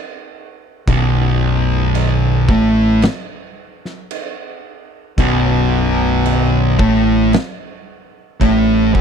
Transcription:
0.88 B0 B1 B2, kick, crash
1.95 crash
2.49 A1 A2 A3, kick
3.02 snare, crash
3.85 snare
4.11 crash
5.18 B0 B1 B2, kick, crash
6.26 crash
6.79 A1 A2 A3, kick
7.33 snare, crash
8.40 A1 A2 A3, kick, crash
8.94 F#1 F#2 F#3, kick

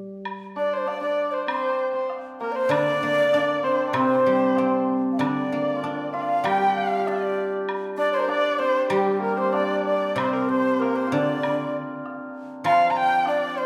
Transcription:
Already playing: G3
0.25 high woodblock
0.56 D4 D5
0.73 C5
0.86 D4 D5, low woodblock
1.01 D4 D5
1.30 C5 D5
1.47 C4 C5, high woodblock
1.93 C4 C5
2.10 low woodblock
2.40 A#3 A#4
2.52 C5 D5
2.56 C5
2.69 D3 D4 D5, high woodblock
3.03 A#3
3.33 D4, low woodblock
3.63 C4 C5
3.87 D4 D5
3.93 C3 C4 C5, high woodblock
4.26 G3
4.55 C4, low woodblock
5.12 F5
5.18 D3 D4 D5, high woodblock
5.52 A#3
5.76 F4
5.83 D4, low woodblock
6.13 F4 F5
6.21 D5
6.29 F5
6.44 G3 G4 G5, high woodblock
6.58 G4 G5
6.76 F5
6.99 F4
7.06 D4 D5, low woodblock
7.69 high woodblock
7.97 D4 D5
8.13 C5
8.19 A#4 C5
8.28 D4 D5, low woodblock
8.59 C4 C5
8.89 G3 G4, high woodblock
9.20 A#3 A#4
9.37 C4 C5
9.52 D4 D5, low woodblock
9.85 D5
10.16 C3 C4 C5, high woodblock
10.33 A#4
10.49 C4 C5
10.75 C4 C5
10.80 A#3 A#4, low woodblock
10.96 C5
11.07 F4
11.12 D3 D4 D5
11.43 high woodblock
12.06 low woodblock
12.64 F3 F4 F5, high woodblock
12.89 A#5
12.96 G5
13.26 D4 D5, low woodblock
13.58 C5

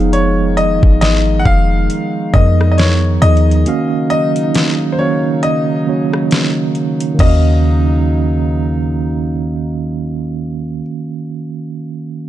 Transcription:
Already playing: F1 D#3 F3 G#3 B3 D#4 G#4 F5
0.13 C#5, closed hi-hat
0.57 D#5, closed hi-hat
0.83 G#1, kick
1.01 D#5, snare, closed hi-hat
1.39 F#5
1.45 F1 F5, kick
1.90 closed hi-hat
2.33 F2 F3 B3 D#4 G#4 A#4 D#5, kick
2.61 cross-stick
2.72 D#5
2.78 C#5, snare, closed hi-hat
3.22 D#2 F3 B3 D#4 G#4 D#5, closed hi-hat
3.37 closed hi-hat
3.51 closed hi-hat
3.66 C#3 D#3 F#3 A#3 C#4 D#4 F#4 F5, closed hi-hat
4.10 D#5, closed hi-hat
4.36 closed hi-hat
4.54 snare, closed hi-hat
4.92 C5
4.98 D#3 A#3 C#4 F#4 C#5 F5
5.43 D#5, closed hi-hat
5.86 D#3 A#3 C#4 F#4 C#5
6.13 cross-stick
6.31 snare, closed hi-hat
6.75 closed hi-hat
7.00 closed hi-hat
7.14 D#3 A#3
7.19 D#2 C#3 F#3 C#4 D#4 F#4 D#5, kick, crash
7.26 F5

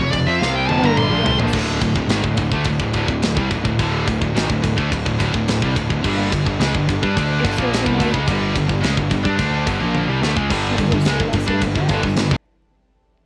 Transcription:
Already playing: C#5
0.00 F1 F2 C3
0.11 F1 F2 C3 D5, kick, ride
0.27 F2 F3 C4 E5
0.40 C2 C3 G3 C4 F5, snare
0.56 G5
0.68 F1 F2 C3 A5, high tom
0.82 G1 G2 D3 G3 A#5, high tom
0.97 C6, mid tom
1.10 A#1 A#2 F3
1.24 C2 C3 G3, floor tom
1.38 A#1 A#2 F3, floor tom
1.53 D1 D2 A2 D3, kick, crash
1.81 D1 D2 A2, kick, ride
1.96 D1 D2 A2, kick
2.08 G#1 G#2 D#3, snare, ride
2.24 D1 D2 A2, kick
2.37 D1 D2 A2, kick, ride
2.52 D2 D3 A3, kick
2.64 D1 D2 A2, kick, ride
2.80 D1 D2 A2, kick
2.93 D1 D2 A2, kick, ride
3.08 D1 D2 A2, kick
3.22 D1 D2 A2, snare, ride
3.37 C2 C3 G3, kick
3.51 D1 D2 A2, kick, ride
3.65 D1 D2 A2, kick
3.79 D1 D2 A2 D3, kick, ride
4.07 D1 D2 A2, kick, ride
4.22 D1 D2 A2, kick
4.35 G#1 G#2 D#3, snare, ride
4.49 D1 D2 A2, kick
4.64 D1 D2 A2, kick, ride
4.76 D2 D3 A3, kick
4.90 D1 D2 A2, kick, ride
5.06 D1 D2 A2, kick
5.20 D1 D2 A2, kick, ride
5.34 D1 D2 A2, kick
5.48 D1 D2 A2, snare, ride
5.62 C2 C3 G3, kick
5.75 D1 D2 A2, kick, ride
5.89 D1 D2 A2, kick
6.02 G1 G2 D3 G3, kick, crash
6.30 G1 G2 D3, kick, ride
6.45 G1 G2 D3, kick
6.60 C#2 C#3 G#3, snare, ride
6.74 G1 G2 D3, kick
6.88 G1 G2 D3, kick, ride
7.03 G2 G3 D4, kick
7.17 D2 D3 A3 D4, kick, ride
7.44 G1 G2 D3, kick, ride
7.58 A#1 A#2 F3 A#3, kick
7.73 snare, ride
7.85 C2 C3 G3, kick
8.00 D2 D3 A3, kick, ride
8.11 C#2 C#3 G#3, kick
8.15 C#3 G#3
8.27 G1 G2 D3 G3, kick, ride
8.53 G1 G2, kick, ride
8.57 G2 D3
8.66 G1 G2 D3, kick
8.71 G2 D3
8.81 C#2 C#3 G#3, snare, ride
8.85 C#3 G#3
8.94 G1 G2, kick
8.99 G2 D3
9.11 G1 G2 D3, kick, ride
9.25 G2 G3 D4, kick
9.35 D2 D3 D4, kick, ride
9.40 D3 A3 D4
9.67 G1 G2 D3, kick, ride
9.81 A#1 A#2 F3 A#3
9.95 high tom
10.09 C2 C3 G3
10.22 D2 D3 A3, snare
10.37 C#2 C#3 G#3, kick
10.50 G1 G2 D3 G3, kick, splash, crash
10.78 G1 G2 D3, kick, ride
10.92 G1 G2 D3, kick
11.05 C#2 C#3 G#3, snare, ride
11.20 G1 G2 D3, kick
11.33 G1 G2 D3, kick, ride
11.48 G2 G3 D4, kick
11.62 G1 G2 D3, kick, ride
11.75 G1 G2 D3, kick
11.89 G1 G2 D3, kick, ride
12.03 G1 G2 D3, kick
12.16 G1 G2 D3, snare, ride
12.31 F1 F2 C3, kick

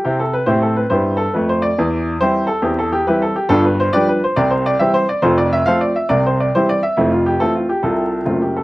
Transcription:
0.05 C3 C4 E4 G4
0.20 A4
0.33 B4
0.46 A2 C4 E4 G4 C5
0.62 A4
0.76 B4
0.90 G2 B3 E4 G4 C5
1.17 A4
1.34 F2 A3 B4
1.49 C5
1.62 D5
1.78 E2 E3
2.21 E3 G3 C4 E4 G4 C5
2.47 A4
2.62 E2 E3 C4 E4 G4
2.79 A4
2.92 G4
3.07 E3 G3 C4 E4 G4 B4
3.22 A4
3.36 G4
3.49 G1 G2 D4 F4 A4
3.65 B4
3.80 C5
3.93 F3 G3 D4 G4 B4 D5
4.08 B4
4.24 C5
4.36 C2 C3 D5
4.50 C5
4.66 D5
4.79 E3 G3 C4 G4 C5 E5
4.94 C5
5.09 D5
5.22 F1 F2 F4 A4 C5
5.38 D5
5.53 E5
5.66 F3 A3 C4 A4 C5 F5
5.81 D5
5.96 E5
6.09 C2 C3 D5
6.26 C5
6.40 D5
6.55 E3 G3 C4 E4 G4 C5
6.69 D5
6.83 E5
6.97 F1 F2 A3 C4 E4
7.12 F4
7.26 G4
7.40 E3 A3 C4 E4 F4 A4
7.55 F4
7.69 G4
7.83 C2 C3 E4 F4 A4
8.25 F#1 F#2 A3 C4 F4
8.42 G4
8.57 A4

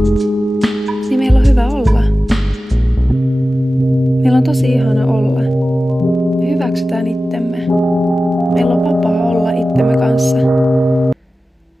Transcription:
Already playing: F1 G#3 D#4 G4 G#4
0.05 shaker
0.17 shaker, maracas
0.61 finger snap, snare, closed hi-hat, shaker, maracas
0.86 high woodblock, shaker
1.03 maracas, shaker
1.29 kick
1.44 kick, closed hi-hat, maracas, shaker
1.70 shaker
1.85 G#1, kick, high woodblock, shaker, maracas
2.29 G1, finger snap, snare, closed hi-hat, maracas, shaker
2.53 shaker
2.70 A#1, maracas, shaker
2.97 B1
3.08 C3 C4 G4
3.13 A#4 D#5
3.77 C3 C4 G4
3.82 A#4 D#5
4.60 C3 C4 G4
4.64 A#4 C#5
4.72 D#5
5.20 G4 D#5
5.46 A#4 G5
5.62 A#5
5.89 D#5 C6
6.01 F3 C4 G4
6.05 G#4 D#5
7.67 F3 C4 G4 G#5
7.71 G#4 D#5
7.83 G5
8.10 G5
8.38 F5
8.49 F3 C4 G4 D#5
8.54 G#4 D5
8.62 D#5
8.93 D#5
9.20 F5
9.35 D#5
9.75 C3 C4 G4
9.79 A#4 D#5
10.43 C3 C4 G4
10.47 A#4 D#5

